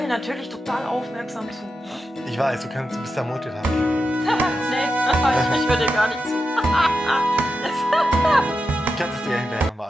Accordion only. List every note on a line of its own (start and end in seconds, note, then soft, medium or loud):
2.52 3.29 E5 medium
3.27 3.98 D#5 medium
4.02 4.40 F#5 medium
4.40 4.78 G#5 medium
4.77 6.22 F#5 loud
6.26 6.64 A5 medium
6.64 8.56 B5 loud
8.50 9.26 E5 loud
9.25 9.59 D#5 medium
9.62 9.69 E5 loud